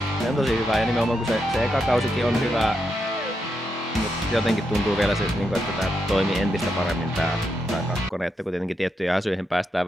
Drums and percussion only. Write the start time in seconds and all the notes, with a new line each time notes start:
0.20 snare, ride
0.47 kick, ride
0.74 kick, ride
1.01 ride
1.27 snare, ride
1.53 kick, ride
1.81 kick, ride
2.08 ride
2.34 snare, ride
2.61 kick, ride
3.95 kick, crash
4.22 kick, ride
4.49 snare, ride
4.75 kick, ride
5.01 kick, ride
5.29 kick, ride
5.55 snare, ride
5.81 kick, ride
6.08 kick, ride
6.35 kick, ride
6.62 snare, ride
6.89 kick, ride
7.16 kick, ride
7.42 kick, ride
7.69 snare, ride
7.95 kick, ride